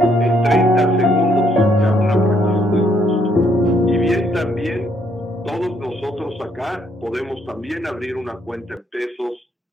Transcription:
0.01 0.51 A#2 soft
0.01 0.45 F5 medium
0.46 0.53 G#5 soft
0.51 1.00 F#3 soft
0.51 1.00 C#4 soft
0.51 1.00 F#4 soft
0.51 1.03 F#5 medium
1.03 1.54 F#3 soft
1.03 1.54 C#4 soft
1.03 1.54 F#4 soft
1.03 1.57 F5 medium
1.56 2.11 G#2 soft
1.56 2.71 C#5 medium
2.14 2.68 F#3 soft
2.14 2.68 D#4 soft
2.14 2.69 G#4 soft
2.72 3.32 F#3 soft
2.72 3.32 D#4 soft
2.72 3.32 G#4 soft
3.35 7.16 A#1 soft
3.35 7.16 F2 soft
3.35 7.16 F3 soft
3.35 7.17 A#3 soft
3.35 7.17 C#4 soft
3.35 7.17 F4 soft
3.35 7.16 A#4 soft

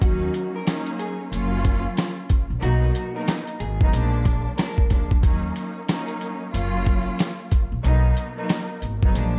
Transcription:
0.00 0.28 D#2 loud
0.00 0.62 F#3 loud
0.00 0.62 A#3 medium
0.00 0.62 C#4 medium
0.00 0.62 D#4 loud
0.00 0.52 F#4 medium
0.00 kick loud
0.00 closed hi-hat medium
0.34 closed hi-hat medium
0.56 0.66 A#4 medium
0.66 1.28 F#3 loud
0.66 1.28 A#3 medium
0.66 1.28 C#4 medium
0.66 1.28 D#4 loud
0.66 snare loud
0.66 closed hi-hat medium
0.87 closed hi-hat medium
0.99 1.18 G#4 medium
0.99 closed hi-hat medium
1.32 1.85 F#1 medium
1.32 2.39 F#3 loud
1.32 2.39 A#3 medium
1.32 2.39 C#4 loud
1.32 2.39 F4 loud
1.32 closed hi-hat medium
1.65 kick medium
1.65 closed hi-hat medium
1.97 snare loud
1.97 closed hi-hat loud
2.29 kick medium
2.29 closed hi-hat medium
2.50 2.60 A#1 medium
2.62 2.89 B1 loud
2.62 3.10 F#3 loud
2.62 3.10 A#3 medium
2.62 3.10 B3 medium
2.62 3.10 D#4 loud
2.62 3.12 F#4 loud
2.62 closed hi-hat medium
2.95 closed hi-hat medium
3.15 3.57 F#3 medium
3.15 3.57 A#3 loud
3.15 3.57 B3 medium
3.15 3.57 D#4 loud
3.15 3.27 A#4 medium
3.28 snare loud
3.28 closed hi-hat medium
3.47 closed hi-hat medium
3.60 3.87 G#1 loud
3.60 3.78 G#4 medium
3.60 closed hi-hat medium
3.81 3.98 F#3 medium
3.81 3.90 A#3 medium
3.81 3.98 B3 medium
3.81 3.98 D#4 loud
3.81 kick loud
3.91 4.46 A#1 loud
3.91 4.53 F3 loud
3.91 4.53 G#3 medium
3.91 4.53 A#3 loud
3.91 4.53 D4 loud
3.91 closed hi-hat medium
4.25 kick medium
4.25 closed hi-hat medium
4.58 4.88 F3 medium
4.58 4.88 G#3 medium
4.58 4.89 A#3 medium
4.58 4.89 D4 loud
4.58 4.87 A#4 medium
4.58 snare loud
4.58 closed hi-hat loud
4.78 kick medium
4.90 5.17 D2 medium
4.90 5.22 F3 medium
4.90 5.22 G#3 medium
4.90 5.20 A#3 medium
4.90 5.22 D4 medium
4.90 kick medium
4.90 snare soft
4.90 closed hi-hat medium
5.11 kick medium
5.21 5.50 D#2 loud
5.21 5.83 F#3 loud
5.21 5.83 A#3 medium
5.21 5.84 C#4 medium
5.21 5.84 D#4 loud
5.21 kick loud
5.21 closed hi-hat medium
5.56 closed hi-hat medium
5.88 6.50 F#3 medium
5.88 6.50 A#3 medium
5.88 6.50 C#4 medium
5.88 6.50 D#4 loud
5.88 snare loud
5.88 closed hi-hat loud
6.08 closed hi-hat medium
6.21 closed hi-hat medium
6.53 7.07 F#1 loud
6.53 7.60 F#3 loud
6.53 7.60 A#3 loud
6.53 7.61 C#4 medium
6.53 7.61 F4 loud
6.53 closed hi-hat medium
6.86 kick medium
6.86 closed hi-hat medium
7.19 snare loud
7.19 closed hi-hat loud
7.51 kick medium
7.51 closed hi-hat medium
7.72 7.82 A#1 medium
7.83 8.11 B1 loud
7.83 8.32 F#3 loud
7.83 8.32 A#3 medium
7.83 8.32 B3 medium
7.83 8.32 D#4 loud
7.83 closed hi-hat medium
8.17 closed hi-hat medium
8.37 8.79 F#3 medium
8.37 8.79 A#3 loud
8.37 8.79 B3 medium
8.37 8.79 D#4 loud
8.49 snare loud
8.49 closed hi-hat medium
8.82 9.08 G#1 loud
8.82 closed hi-hat medium
9.03 9.20 F#3 medium
9.03 9.12 A#3 medium
9.03 9.20 B3 medium
9.03 9.20 D#4 loud
9.03 kick loud
9.13 9.38 A#1 loud
9.13 9.38 F3 loud
9.13 9.38 G#3 medium
9.13 9.38 A#3 medium
9.13 9.38 D4 loud
9.13 closed hi-hat medium

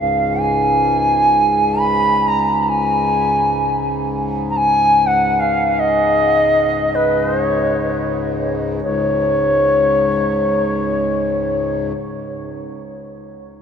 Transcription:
0.00 8.81 C#2 medium
0.00 8.80 G#2 medium
0.00 0.41 F5 medium
0.39 1.80 G#5 medium
1.79 2.29 B5 loud
2.28 2.62 A#5 medium
2.62 2.70 A#5 medium
2.68 3.88 G#5 medium
4.49 4.58 A#5 medium
4.56 5.08 G#5 loud
5.06 5.41 F#5 medium
5.39 5.81 F5 medium
5.79 6.96 D#5 loud
6.94 7.24 B4 medium
7.24 7.42 C5 medium
7.42 8.55 C#5 medium
8.82 11.93 C#2 medium
8.82 11.92 G#2 medium
8.82 11.87 C#5 medium

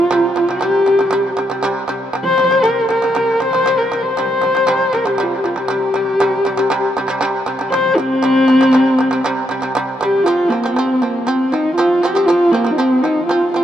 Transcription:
0.00 0.50 F4 medium
0.11 0.31 C3 loud
0.11 0.32 G3 loud
0.36 0.46 C3 medium
0.36 0.46 G3 medium
0.49 0.59 C3 medium
0.49 0.60 G3 medium
0.49 1.61 G4 medium
0.61 0.81 C3 medium
0.61 0.82 G3 medium
0.86 0.96 C3 medium
0.86 0.97 G3 medium
0.99 1.09 C3 medium
0.99 1.10 G3 medium
1.11 1.32 C3 loud
1.11 1.33 G3 loud
1.37 1.47 C3 medium
1.37 1.48 G3 medium
1.50 1.60 C3 medium
1.50 1.61 G3 medium
1.63 1.83 C3 medium
1.63 1.84 G3 loud
1.88 2.08 C3 medium
1.88 2.09 G3 medium
2.13 2.34 C3 medium
2.13 2.35 G3 medium
2.24 2.64 C5 loud
2.38 2.49 C3 medium
2.38 2.49 G3 medium
2.51 2.61 C3 medium
2.51 2.62 G3 medium
2.63 2.84 C3 medium
2.63 2.85 G3 medium
2.63 2.88 A#4 medium
2.89 2.99 C3 medium
2.89 3.00 G3 medium
2.89 3.41 A#4 medium
3.02 3.13 C3 medium
3.02 3.13 G3 medium
3.15 3.35 C3 medium
3.15 3.36 G3 medium
3.40 3.51 C3 medium
3.40 3.51 G3 medium
3.40 3.80 C5 loud
3.53 3.63 C3 medium
3.53 3.64 G3 medium
3.66 3.86 C3 medium
3.66 3.87 G3 medium
3.78 4.05 A#4 medium
3.92 4.12 C3 medium
3.92 4.13 G3 medium
4.03 4.95 C5 medium
4.17 4.37 C3 medium
4.17 4.38 G3 medium
4.41 4.52 C3 medium
4.41 4.53 G3 medium
4.55 4.65 C3 medium
4.55 4.66 G3 medium
4.67 4.87 C3 medium
4.67 4.88 G3 loud
4.93 5.03 C3 medium
4.93 5.04 G3 medium
4.93 5.07 A#4 medium
5.06 5.16 C3 medium
5.06 5.16 G3 medium
5.06 5.24 G4 medium
5.18 5.38 C3 medium
5.18 5.39 G3 medium
5.22 5.36 F4 medium
5.35 5.45 G4 medium
5.44 5.54 C3 medium
5.44 5.55 G3 medium
5.44 5.57 F4 medium
5.56 5.66 C3 medium
5.56 5.67 G3 medium
5.56 7.22 G4 medium
5.68 5.89 C3 medium
5.68 5.90 G3 medium
5.94 6.15 C3 medium
5.94 6.15 G3 medium
6.20 6.40 C3 loud
6.20 6.41 G3 loud
6.45 6.55 C3 medium
6.45 6.56 G3 medium
6.57 6.68 C3 medium
6.57 6.69 G3 medium
6.70 6.91 C3 medium
6.70 6.91 G3 loud
6.97 7.06 C3 medium
6.97 7.07 G3 medium
7.08 7.18 C3 medium
7.08 7.20 G3 medium
7.21 7.41 C3 medium
7.21 7.42 G3 loud
7.46 7.57 C3 medium
7.46 7.57 G3 medium
7.59 7.69 C3 medium
7.59 7.70 G3 medium
7.70 7.92 C3 medium
7.70 7.93 G3 medium
7.70 7.98 C5 medium
7.96 8.18 C3 medium
7.96 8.19 G3 medium
7.96 9.59 C4 loud
8.22 8.43 C3 medium
8.22 8.44 G3 medium
8.48 8.58 C3 medium
8.48 8.59 G3 medium
8.61 8.71 C3 medium
8.61 8.72 G3 medium
8.73 8.93 C3 medium
8.73 8.94 G3 medium
8.99 9.09 C3 medium
8.99 9.10 G3 medium
9.11 9.21 C3 medium
9.11 9.22 G3 medium
9.24 9.45 C3 medium
9.24 9.45 G3 loud
9.49 9.59 C3 medium
9.49 9.60 G3 medium
9.62 9.72 C3 medium
9.62 9.73 G3 medium
9.75 9.95 C3 loud
9.75 9.96 G3 loud
10.00 10.21 C3 medium
10.00 10.22 G3 medium
10.00 10.25 G4 medium
10.23 10.46 F3 medium
10.23 10.50 F4 medium
10.28 10.47 C4 loud
10.49 10.61 F3 medium
10.49 10.75 A#3 medium
10.49 10.62 C4 medium
10.64 10.74 F3 medium
10.64 10.75 C4 medium
10.73 10.97 F3 medium
10.73 11.03 C4 medium
10.79 10.98 C4 medium
11.01 11.22 F3 medium
11.01 11.28 A#3 medium
11.01 11.23 C4 medium
11.26 11.47 F3 medium
11.26 11.53 C4 medium
11.26 11.48 C4 medium
11.52 11.72 F3 medium
11.52 11.73 C4 medium
11.52 11.75 D#4 medium
11.76 11.98 F3 medium
11.76 11.99 C4 medium
11.76 12.03 F4 medium
12.02 12.13 F3 medium
12.02 12.14 C4 medium
12.02 12.27 G4 medium
12.15 12.25 F3 medium
12.15 12.26 C4 medium
12.26 12.48 F3 medium
12.26 12.53 F4 loud
12.30 12.49 C4 loud
12.52 12.63 F3 medium
12.52 12.72 A#3 medium
12.52 12.64 C4 medium
12.64 12.75 F3 medium
12.64 12.76 C4 medium
12.71 12.78 D#4 medium
12.77 12.99 F3 medium
12.77 13.03 C4 medium
12.77 12.99 C4 medium
13.02 13.24 F3 medium
13.02 13.25 C4 medium
13.02 13.26 D#4 medium
13.26 13.49 F3 medium
13.26 13.51 F4 medium
13.31 13.50 C4 medium
13.52 13.63 F3 medium
13.52 13.63 C4 medium
13.52 13.63 F4 medium

